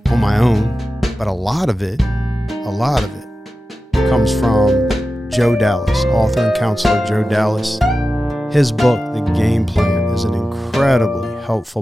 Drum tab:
SD |o-ooo-o-o-o-o-oo|o-ooo-o-o-o-o-oo|----o-------o---|
BD |o---o---o---o---|o---o---o---o---|o-------o-------|